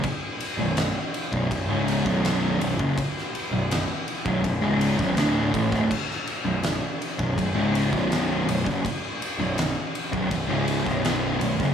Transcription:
<<
  \new Staff \with { instrumentName = "Distorted electric guitar" } { \clef bass \time 4/4 \key b \minor \tempo 4 = 82 r8. <b,, fis,>8 r8 <b,, fis,>16 <b,, fis,>16 <cis, gis, cis>8 <b,, fis, b,>8. <b,, fis,>16 <fis, cis>16 | r8. <b,, fis,>8 r8 <b,, fis,>16 <b,, fis,>16 <cis, gis, cis>8 <b,, fis,>16 <d, a, d>8 <a, e>16 <d, a,>16 | r8. <b,, fis,>8 r8 <b,, fis,>16 <b,, fis,>16 <cis, gis, cis>8 <b,, fis, b,>8. <b,, fis,>16 <fis, cis>16 | r8. <b,, fis,>8 r8 <b,, fis,>16 <b,, fis,>16 <cis, gis, cis>8 <b,, fis, b,>8. <b,, fis,>16 <fis, cis>16 | }
  \new Staff \with { instrumentName = "Picked electric bass" } { \clef bass \time 4/4 \key b \minor r8. b,,,8 r8 b,,,16 b,,,16 cis,,8 b,,,8. b,,,16 fis,,16 | r8. b,,,8 r8 b,,,16 b,,,16 cis,,8 b,,,16 d,,8 a,,16 d,,16 | r8. b,,,8 r8 b,,,16 b,,,16 cis,,8 b,,,8. b,,,16 fis,,16 | r8. b,,,8 r8 b,,,16 b,,,16 cis,,8 b,,,8. b,,,16 fis,,16 | }
  \new DrumStaff \with { instrumentName = "Drums" } \drummode { \time 4/4 <bd cymr>8 cymr8 <cymr sn>8 cymr16 bd16 <bd cymr>8 cymr16 <bd sn>16 <cymr sn>8 cymr16 bd16 | <bd cymr>16 sn16 cymr8 <cymr sn>8 cymr16 bd16 <bd cymr>8 cymr16 <bd sn>16 <cymr sn>8 <bd cymr>16 <bd sn>16 | <cymc bd>16 sn16 cymr8 <cymr sn>8 cymr16 bd16 <bd cymr>8 cymr16 <bd sn>16 <cymr sn>8 cymr16 <bd sn>16 | <bd cymr>8 cymr8 <cymr sn>8 cymr16 bd16 <bd cymr>8 cymr16 <bd sn>16 <cymr sn>8 cymr16 <bd sn>16 | }
>>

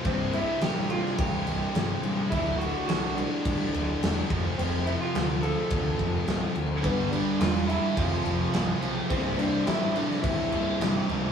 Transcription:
<<
  \new Staff \with { instrumentName = "Clean electric guitar" } { \time 4/4 \key c \major \tempo 4 = 106 c'8 e'8 g'8 f'8 g'4. r8 | e'8 fis'8 fis'8 d'2 r8 | c'8 e'16 f'8. a'2 r8 | b8 d'8 f'8 e'8 f'4. r8 |
c'8 d'8 e'8 d'8 e'4. r8 | }
  \new Staff \with { instrumentName = "Distorted electric guitar" } { \clef bass \time 4/4 \key c \major <c, g, c>1 | <d, a, d>2.~ <d, a, d>8 <f, c f>8~ | <f, c f>2.~ <f, c f>8 r8 | <g, d g>2 <f, c f>2 |
<c, g, c>1 | }
  \new Staff \with { instrumentName = "Overdriven electric guitar" } { \clef bass \time 4/4 \key c \major r1 | r1 | r1 | <g, d g>8 <g, d g>8 <g, d g>8 <g, d g>8 <f, c f>8 <f, c f>8 <f, c f>8 <f, c f>8 |
<c, g, c>8 <c, g, c>8 <c, g, c>8 <c, g, c>8 <c, g, c>8 <c, g, c>8 <c, g, c>8 <c, g, c>8 | }
  \new Staff \with { instrumentName = "Distorted electric guitar" } { \clef bass \time 4/4 \key c \major <c, g, c>8 <c, g, c>8 <c, g, c>8 <c, g, c>8 <c, g, c>8 <c, g, c>8 <c, g, c>8 <c, g, c>8 | <d, a, d>8 <d, a, d>8 <d, a, d>8 <d, a, d>8 <d, a, d>8 <d, a, d>8 <d, a, d>8 <f, c f>8 | <f, c f>8 <f, c f>8 <f, c f>8 <f, c f>8 <f, c f>8 <f, c f>8 <f, c f>8 <f, c f>8 | <g, d g>8 <g, d g>8 <g, d g>8 <g, d g>8 <f, c f>8 <f, c f>8 <f, c f>8 <f, c f>8 |
<c, g, c>8 <c, g, c>8 <c, g, c>8 <c, g, c>8 <c, g, c>8 <c, g, c>8 <c, g, c>8 <c, g, c>8 | }
  \new Staff \with { instrumentName = "Picked electric bass" } { \clef bass \time 4/4 \key c \major c,,4 a,,4 a,,8 c,,8 g,,8 a,,8 | d,,4 c,4 c,8 d,,8 e,,8 f,,8 | f,,4 d,4 d,8 f,,8 c,,8 d,8 | g,,4 e,,4 f,,8 f,,8 c,,8 b,,8 |
c,,4 a,,4 a,,8 c,,8 g,,8 des,,8 | }
  \new DrumStaff \with { instrumentName = "Drums" } \drummode { \time 4/4 <cymc bd>8 cymc8 <cymc sn>8 cymc16 sn16 <cymc bd>8 cymc8 <cymc sn>8 cymc8 | <cymc bd>8 cymc8 <cymc sn>8 cymc8 <cymc bd>8 cymc8 <cymc sn>8 <cymc bd>8 | cymc8 cymc8 <cymc sn>8 cymc8 <cymc bd>8 <cymc bd>8 <cymc sn>8 cymc8 | <cymc bd>8 cymc8 <cymc sn>8 cymc8 <cymc bd>8 cymc8 <cymc sn>8 cymc8 |
<cymc bd>8 cymc8 <cymc sn>8 cymc16 sn16 <cymc bd>8 cymc8 <cymc sn>8 cymc8 | }
>>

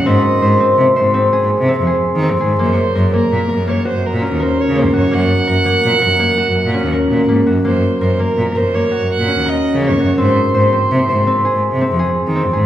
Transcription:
<<
  \new Staff \with { instrumentName = "Violin" } { \time 7/4 \key ges \lydian \tempo 4 = 166 ees''2 r1 r4 | c''4. bes'4. des''8 c''8 bes'4 c''8 des''8 c''8 des''8 | ges''1. r4 | c''4 c''8 bes'4 c''8 des''4 ges''4 ees''4 des''4 |
c''4 c''2. r2. | }
  \new Staff \with { instrumentName = "Harp" } { \time 7/4 \key ges \lydian c'4 c''8 c'4 c''8 c'8 aes'4 c'8 aes'4 c'8 aes'8 | bes4 bes'8 bes4 bes'8 bes8 ges'4 des'8 bes'4 bes8 ges'8 | bes4 bes'8 bes4 bes'8 bes8 ges'4 des'8 bes'4 bes8 ges'8 | bes4 bes'8 bes4 bes'8 bes8 ges'4 des'8 bes'4 bes8 ges'8 |
c'4 c''8 c'4 c''8 c'8 aes'4 c'8 aes'4 c'8 aes'8 | }
  \new Staff \with { instrumentName = "Cello" } { \clef bass \time 7/4 \key ges \lydian aes,8 r8 aes,8 r8 c16 r16 aes,4~ aes,16 aes,16 r16 c8 f,8 r8 ees8 f,16 aes,8 | ges,8 r8 ges,8 r8 bes,16 r16 ges,4~ ges,16 ges,16 r16 bes,8 ees,8 r8 des8 ees,16 ges,8 | ges,8 r8 ges,8 r8 bes,16 r16 ges,4~ ges,16 ges,16 r16 bes,8 ees,8 r16 bes,8 aes,8 ges,8 | ges,8 r8 ges,8 r8 bes,16 r16 ges,4~ ges,16 ges,16 r16 bes,8 ees,8 r8 des8 ees,16 ges,8 |
aes,8 r8 aes,8 r8 c16 r16 aes,4~ aes,16 aes,16 r16 c8 f,8 r8 ees8 f,16 aes,8 | }
>>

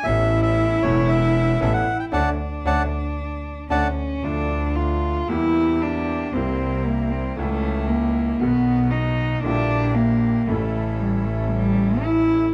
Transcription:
<<
  \new Staff \with { instrumentName = "Bandoneon" } { \time 4/4 \key d \major \tempo 4 = 115 e''8. e''8. cis''8 e''4 e''16 fis''8 g''16 | <d'' fis'' a''>8 r8 <d'' fis'' a''>8 r4. <d'' fis'' a''>8 r8 | \key a \phrygian r1 | r1 |
r1 | r1 | }
  \new Staff \with { instrumentName = "Bandoneon" } { \time 4/4 \key d \major <b cis' a'>4. <b cis' a'>4. <b cis' a'>8 r8 | <cis' d' fis'>8 r8 <cis' d' fis'>8 r4. <cis' d' fis'>8 r8 | \key a \phrygian <a d' f'>2 <bes e' g'>2 | <c' e' bes'>2 <cis' e' a'>2 |
<b dis' fis'>2 <d' e' g'>2 | <cis' e' a'>1 | }
  \new Staff \with { instrumentName = "Cello" } { \time 4/4 \key d \major e'1 | d'2. cis'4 | \key a \phrygian d'4 f'4 e'4 d'4 | c'4 bes8 c'8 a4 bes4 |
b4 dis'4 d'4 bes4 | a4 g8 a8 g4 e'4 | }
  \new Staff \with { instrumentName = "Upright piano" } { \clef bass \time 4/4 \key d \major <a,, a, e b cis' a'>4. <e,, e, e b cis' a'>4. <a,, a, e b cis' a'>8 r8 | <a cis' d'>8 r8 <a cis' d'>8 r4. <a cis' d'>8 r8 | \key a \phrygian <d, d f a d' a'>2 <e, e g bes g'>2 | <c, c g bes e'>2 <cis, cis e e' a'>2 |
<b,, b, dis fis b fis'>2 <bes,, bes, d g bes e'>2 | <a,, a, cis e a e'>1 | }
  \new Staff \with { instrumentName = "Double bass" } { \clef bass \time 4/4 \key d \major a,,4. e,,4. a,,8 r8 | d,8 r8 d,8 r4. d,8 r8 | \key a \phrygian d,2 e,2 | c,2 cis,2 |
b,,2 bes,,2 | a,,1 | }
>>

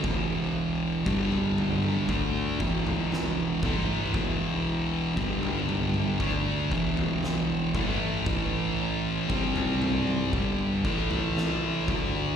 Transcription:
<<
  \new Staff \with { instrumentName = "Distorted electric guitar" } { \clef bass \time 4/4 \key e \minor \tempo 4 = 58 <e, b, e>4 <g, d g>4 <d a d'>8 <e, b, e>4 <a, e a>8 | <e, b, e>4 <g, d g>4 <d a d'>8 <e, b, e>4 <a, e a>8 | <a, e a>4 <c g c'>4 <g, d g>8 <a, e a>4 <d a d'>8 | }
  \new Staff \with { instrumentName = "Fingered electric bass" } { \clef bass \time 4/4 \key e \minor e,,4 g,,4 d,8 e,,4 a,,8 | e,,4 g,,4 d,8 e,,4 a,,8 | a,,4 c,4 g,,8 a,,4 d,8 | }
  \new DrumStaff \with { instrumentName = "Drums" } \drummode { \time 4/4 <bd tomfh>4 bd16 tomfh16 <tomfh toml>16 toml16 <bd tomfh>8 bd16 tomfh16 <sn tomfh>8 <bd tomfh toml>8 | <bd tomfh>4 bd16 tomfh16 <tomfh toml>16 toml16 <bd tomfh>8 bd16 tomfh16 <sn tomfh>8 <bd tomfh toml>8 | <bd tomfh>4 bd16 tomfh16 <tomfh toml>16 toml16 <bd tomfh>8 bd16 tomfh16 <sn tomfh>8 <bd tomfh toml>8 | }
>>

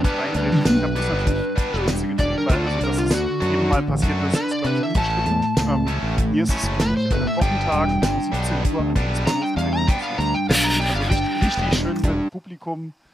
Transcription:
<<
  \new Staff \with { instrumentName = "Electric slide guitar" } { \time 4/4 \key g \major \tempo 4 = 98 <d' b'>8 <d' b'>8 b'2 r8 d''16 bes'16 | f'16 d''16 bes'16 f'16 fis'4 r4 b'16 d''16 b'16 e''16 | a''2 r4 b'16 c''16 b'16 e''16 | g''2 r4 bes''16 g''16 f''16 bes''16 |
g''16 f''16 bes''16 g''16 f''16 bes''16 g''16 f''16 g''4 r4 | }
  \new Staff \with { instrumentName = "Distorted electric guitar" } { \time 4/4 \key g \major <g b d'>8 <g d'>8 <g d'>8 <g b d'>8 <g d'>8 <g b d'>8 <g d'>8 <g d'>8 | <d d' fis'>8 <d d'>8 <d d'>8 <d d' fis'>8 <d d'>8 <d d' fis'>8 <d d'>8 <d d'>8 | <a, a cis'>8 <a, a>8 <a, a>8 <a, a cis'>8 <a, a>8 <a, a cis'>8 <a, a>8 <a, a>8 | <g b d'>8 <g d'>8 <g d'>8 <g b d'>8 <g d'>8 <g b d'>8 <g d'>8 <g d'>8 |
<g b d'>8 <g d'>8 <g d'>8 <g b d'>8 <g d'>8 <g b d'>8 <g d'>8 <g d'>8 | }
  \new Staff \with { instrumentName = "Fingered electric bass" } { \clef bass \time 4/4 \key g \major r8 d,16 r16 b,,8. g,,8 r8 e,,8 r16 e,,16 r16 | d,8 c,8 d,16 r16 fis,8 r16 a,,16 fis,8 r8 c16 r16 | a,,8 e,16 r16 cis,8. a,,8 r8 fis,,8 r16 fis,,16 r16 | g,,8 e,,8 g,,16 r16 b,,8 r16 d,16 b,,8 r8 e,8 |
r8 d,16 r16 b,,8. g,,8 r8 e,,8 r16 e,,16 r16 | }
  \new DrumStaff \with { instrumentName = "Drums" } \drummode { \time 4/4 <hh bd>8 hh16 sn16 <hh sn tamb>8 hh8 <hh bd>8 <hh bd>8 <hh sn tamb>8 <hh bd>8 | <hh bd>8 hh16 sn16 <hh sn tamb>8 hh8 <hh bd>8 <hh bd>8 <hh sn tamb>8 hh8 | <hh bd>8 hh16 sn16 <hh sn tamb>8 hh8 <hh bd>8 <hh bd>8 <hh sn tamb>8 <hh bd>8 | <hh bd>8 hh16 sn16 <hh sn tamb>8 hh8 <hh bd>8 <hh bd>8 <hh sn tamb>8 hh8 |
<hh bd>8 hh8 <hh sn tamb>8 hh8 <hh bd>8 <hh bd>8 <hh sn tamb>8 <hh bd>8 | }
>>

